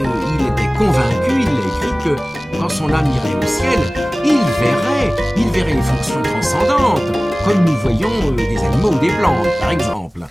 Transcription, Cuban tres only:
\new Staff \with { instrumentName = "Cuban tres" } { \time 4/4 \key c \minor \tempo 4 = 169 ees''8 c''4 aes'4 c''4 g'8 | d'4 g'4 d''8 b'4 ees''8 | r8 ees''4 aes'4 c''4 f'8 | f'8 aes'4 d''4 b'4 bes'8~ |
bes'8 ees''4 aes'4 c''4 f'8 | f'8 aes'4 d''4 b'4 bes'8~ | bes'8 ees''4 aes'4 c''4 f'8 | }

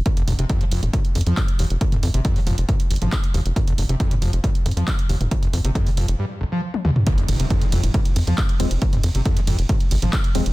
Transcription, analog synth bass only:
\new Staff \with { instrumentName = "Analog synth bass" } { \clef bass \time 4/4 \key f \minor \tempo 4 = 137 r8 f,,16 f,,16 r8 f,,16 f,,16 r8 f,16 f,16 r8 f,,16 f,,16 | r8 f,16 g,,16 r8 f,,16 f,,16 r8 aes,,16 aes,,16 r8 f,,16 f,,16 | r8 f,,16 f,,16 r8 f,,16 f,,16 r8 f,16 f,16 r8 f,,16 f,,16 | r8 f,16 g,,16 r8 f,,16 f,,16 r2 |
r8 f,,16 f,,16 r8 f,,16 f,,16 r8 f,16 f,16 r8 f,,16 f,,16 | r8 f,16 g,,16 r8 f,,16 f,,16 r8 aes,,16 aes,,16 r8 f,,16 f,,16 | }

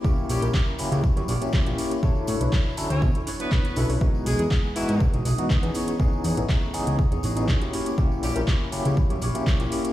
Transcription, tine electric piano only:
\new Staff \with { instrumentName = "Tine electric piano" } { \time 4/4 \key fis \dorian \tempo 4 = 121 <ais cis' e' g'>8. <ais cis' e' ais'>8. <fis ais cis' e' g'>8 r16 <fis ais cis' e' g'>16 r16 <fis ais cis' e' g'>8 <ais cis' e' g'>8. | <fis d' e' a' cis''>8. <fis d' e' b' cis''>8. <fis cis' d' e' a'>8 r16 <fis cis' d' e' a'>16 r16 <fis d' e' cis''>8. <fis cis' d' e' a'>8 | <e gis b dis' fis'>8. <e gis b dis' gis'>8. <e gis b dis' fis'>8 r16 <e gis b dis' fis'>16 r16 <e gis b dis' fis'>8 <e b cis' dis' gis'>8. | <e b cis' dis' gis'>8. <e a b cis' dis'>8. <e b cis' dis' gis'>8 r16 <e b cis' dis' gis'>16 r16 <e b cis' dis' gis'>8 <fis ais cis' e' g'>8. |
<ais cis' e' g'>8. <ais cis' e' ais'>8. <fis ais cis' e' g'>8 r16 <fis ais cis' e' g'>16 r16 <fis ais cis' e' g'>8 <ais cis' e' g'>8. | }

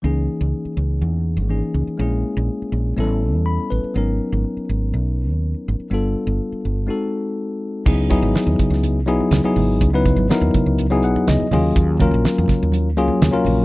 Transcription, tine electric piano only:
\new Staff \with { instrumentName = "Tine electric piano" } { \time 4/4 \key cis \dorian \tempo 4 = 123 << { r1 | r2. b''8 b'8 | r1 | r1 |
r1 | r2 r8 fis''8 dis''4 | r1 | } \\ { <e ais cis' dis' gis'>2. <e ais cis' dis' gis'>4 | <gis ais cis' e' gis'>2 <g b cis' e' a'>2 | <fis b cis' dis' ais'>1 | <g b d' f' a'>2 <gis bis dis' fis' a'>2 |
<fis b dis' e' gis'>8 <fis b dis' e' gis'>4.~ <fis b dis' e' gis'>16 r16 <fis b dis' e' gis'>8. <fis b dis' e' gis'>8.~ | <fis b dis' e' gis'>16 <fis b dis' e' b'>8. <fis b dis' e' ais'>4~ <fis b dis' e' ais'>16 <fis b dis' e' gis'>4~ <fis b dis' e' gis'>16 <fis ais cis' eis' gis'>8~ | <fis ais cis' eis' gis'>8 <fis ais cis' eis' ais'>4.~ <fis ais cis' eis' ais'>16 r16 <fis ais cis' eis' gis'>8. <fis ais cis' eis' ais'>8. | } >> }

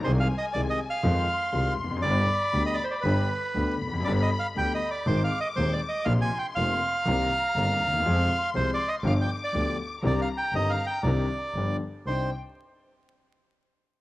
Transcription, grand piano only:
\new Staff \with { instrumentName = "Grand piano" } { \clef bass \time 4/4 \key c \minor \tempo 4 = 120 <c, c ees aes c' aes'>8 r8 <c, c ees aes c' aes'>8 r8 <f, ees f aes c' f'>8 r8 <c, c ees aes c' f'>8 r32 e,32 f,32 fis,32 | <g,, g, d g b g'>8 r8 <d, d g b g'>8 r8 <g,, g, d g b g'>8 r8 <d, d g b g'>8 r32 e,32 f,32 fis,32 | <g,, g, d g b g'>8 r8 <d, d g b g'>8 r8 <aes,, aes, ees aes c' aes'>8 r8 <ees,, ees, ees aes c' aes'>8 r8 | <bes,, bes, c f bes f'>8 r8 <f,, f, c f bes f'>8 r8 <c, c ees bes c' g'>8 r8 <g,, g, ees bes c' g'>8 r32 d,32 ees,32 e,32 |
<f, f aes c' aes'>8 r8 <c, c f aes c' aes'>8 r8 <g,, g, f b d' g'>8 r8 <d, d f b d' g'>8 r8 | <c, c ees c' d' g'>8 r8 <g,, g, ees c' d' g'>8 r8 <c, c ees c' d' g'>8 r8 <g,, g, f b d' g'>8 r8 | <c, d' ees' c''>8 r2. r8 | }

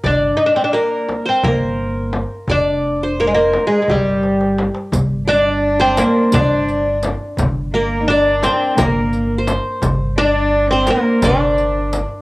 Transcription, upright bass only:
\new Staff \with { instrumentName = "Upright bass" } { \clef bass \time 7/8 \key g \minor \tempo 4 = 86 g,,8 r4. g,,4. | f,,2 g,,4. | g,,2 g,,4. | g,,2 g,,4. |
g,,2 g,,4. | }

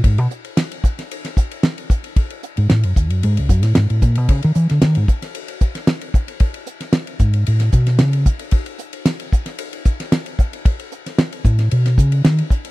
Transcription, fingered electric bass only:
\new Staff \with { instrumentName = "Fingered electric bass" } { \clef bass \time 4/4 \key gis \phrygian \tempo 4 = 113 gis,16 b,16 r2. r8 | r8. gis,16 a,16 fis,16 dis,16 fis,16 gis,16 cis,16 fis,16 a,16 gis,16 a,16 ais,16 b,16 | cis16 dis16 e16 d16 dis16 gis,16 r2 r8 | r4. gis,8 a,8 b,8 cis8 r8 |
r1 | r4. a,8 b,8 cis8 dis8 r8 | }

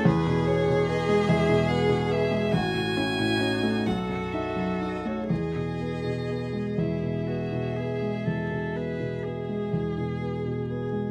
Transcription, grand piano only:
\new Staff \with { instrumentName = "Grand piano" } { \clef bass \time 12/8 \key e \major \tempo 4. = 42 e,16 b,16 b16 b,16 b16 gis16 e,16 b,16 b16 b,16 b16 gis16 a,,16 a,16 cis'16 a,16 cis'16 a16 b,,16 fis,16 dis'16 fis,16 dis'16 a16 | e,16 b,16 b16 b,16 b16 gis16 e,16 b,16 b16 b,16 b16 gis16 e,16 b,16 b16 b,16 b16 gis16 e,16 b,16 b16 b,16 b16 gis16 | }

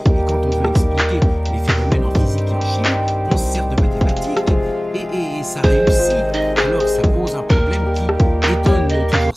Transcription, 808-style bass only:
\new Staff \with { instrumentName = "808-style bass" } { \clef bass \time 4/4 \key aes \major \tempo 4 = 129 ees,4. ees,4 ees,4 ees,8 | c,8 g,2~ g,8 c,4 | f,,8 f,,8 r8 f,,8 r2 | aes,,8 aes,,2~ aes,,8 aes,,8 r8 |
ees,4. ees,4 ees,4 ees,8 | }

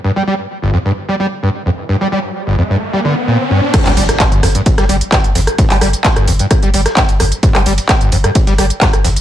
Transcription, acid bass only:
\new Staff \with { instrumentName = "Acid bass" } { \clef bass \time 4/4 \key f \mixolydian \tempo 4 = 130 g,16 g16 g16 r8 g,,16 f,16 g,16 r16 g16 g16 r16 g,16 r16 f,16 r16 | g,16 g16 g16 r8 g,,16 f,16 g,16 r16 g16 d16 r16 bes,16 r16 g,16 r16 | g,16 g16 g16 r8 g,,16 f,16 g,16 r16 g16 g16 r16 g,16 r16 f,16 r16 | g,16 g16 g16 r8 g,,16 f,16 g,16 r16 g16 g16 r16 g,16 r16 f,16 r16 |
g,16 g16 g16 r8 g,,16 f,16 g,16 r16 g16 g16 r16 g,16 r16 f,16 r16 | }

